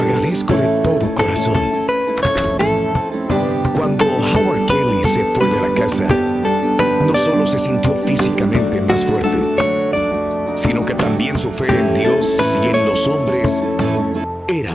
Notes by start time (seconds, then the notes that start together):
Already playing: G2 D3 G3 B3 D4 G4 A4
0.13 G3 B3 D4 G4
0.31 G3 B3 D4 G4, cajon slap
0.48 A2 E3 A3 C#4 E4 A4 C#5, cajon bass, shaker
0.67 cajon slap, shaker
0.84 cajon bass, shaker
1.01 A3 C#4 E4 A4 C#5, shaker
1.19 A2 E3 A3 C#4 E4 A4, cajon slap, shaker
1.36 A3 C#4 E4 C#5, cajon slap, shaker
1.53 A3 C#4 E4 A4, cajon bass, shaker
1.72 A3 C#4 E4 A4, shaker
1.89 B4, cajon slap, shaker
2.07 A3 C#4 E4 A4, cajon slap, shaker
2.23 A3 C#4 E4 C#5, cajon bass
2.27 A4
2.42 shaker
2.59 A2 E3 A3 C#4 E4 A4, cajon slap, shaker
2.76 cajon slap, shaker
2.94 A3 C#4 E4 A4, cajon bass, shaker
3.12 A3 C#4 E4 A4, cajon slap, shaker
3.29 G2 D3 G3 B3 D4 G4 D5, cajon bass, shaker
3.47 shaker
3.65 cajon bass, shaker
3.81 G3 B3 D4 G4 D5, shaker
3.99 G2 D3 G3 B3 D4 G4 A4, cajon slap, shaker
4.17 B3 D4 G4 D5, cajon slap, shaker
4.33 G3 B3 D4 G4 A4, cajon bass, shaker
4.51 G3 B3 D4 G4, cajon slap, shaker
4.69 B4, cajon bass, shaker
4.86 G3 B3 D4 G4, cajon slap, shaker
5.04 G3 B3 D4 G4 A4, cajon bass
5.22 shaker
5.39 G2 D3 G3 B3 D4 G4 B4, cajon slap, shaker
5.55 cajon slap, shaker
5.74 G3 B3 D4 G4, shaker
5.91 G3 B3 D4 G4, cajon slap, shaker
6.08 G2 D3 G3 B3 D4 G4 D5, cajon bass, shaker
6.26 shaker
6.43 G3 B3 D4 G4 A4 D5, shaker
6.62 G3 B3 D4 G4, cajon slap, shaker
6.78 G2 D3 G3 B3 D4 G4 B4, cajon slap, shaker
6.95 shaker
7.13 G3 B3 D4 G4 D5, cajon slap, shaker
7.32 G3 B3 D4 G4, cajon slap, shaker
7.49 cajon slap, shaker
7.66 G3 B3 D4 G4, shaker
7.84 B3 D4 G4 D5, cajon bass
8.02 G3 B3 D4 G4, shaker
8.19 G2 D3 G3 B3 D4 G4, cajon slap, shaker
8.35 G3 B3 D4 G4, shaker
8.53 F#3 A3 D4 F#4 D5, cajon bass, shaker
8.70 A3 D4 F#4, cajon slap, shaker
8.88 D3 F#3 A3 D4 F#4, shaker
9.07 shaker
9.22 F#3 A3 D4 F#4 A4 F#5, cajon slap, shaker
9.41 A3 D4 F#4, cajon slap, shaker
9.58 D3 F#3 A3 D4 F#4 C#5, cajon slap, shaker
9.77 shaker
9.93 F#3 A3 D4 F#4 D5, cajon slap, shaker
10.12 A3 D4 F#4, cajon slap, shaker
10.30 cajon slap, shaker
10.46 A3 D4 F#4, shaker
10.64 A3 D4 F#4 A4, cajon bass
10.81 A3 D4 F#4, shaker
10.98 D3 F#3 A3 D4 F#4, cajon slap, shaker
11.16 A3 D4 F#4, shaker
11.34 F#3 A3 D4 F#4, cajon bass, shaker
11.53 shaker
11.68 A2 E3 A3 C#4 E4 G4 A4 C#5, cajon bass, shaker
11.88 shaker
12.04 A3 C#4 E4 A4 C#5, cajon slap, shaker
12.21 A3 C#4 E4 A4, cajon slap, shaker
12.39 A2 E3 A3 C#4 E4 A4 B4, cajon slap, shaker
12.57 shaker
12.74 A3 C#4 E4 A4 C#5, cajon slap, shaker
12.91 A3 C#4 E4 A4, cajon slap, shaker
13.10 cajon slap, shaker
13.26 A3 C#4 E4 A4, shaker
13.43 A3 C#4 E4 C#5, cajon bass
13.62 A3 C#4 E4 A4, shaker
13.79 A2 E3 A3 C#4 E4 A4, cajon slap, shaker
13.95 C#4 E4 A4, shaker
13.99 A3
14.14 A3 C#4 E4 A4, cajon slap, shaker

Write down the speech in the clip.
agradezco de todo corazón. Cuando Howard Kelly se fue de la casa, no solo se sintió físicamente más fuerte, sino que también su fe en Dios y en los hombres era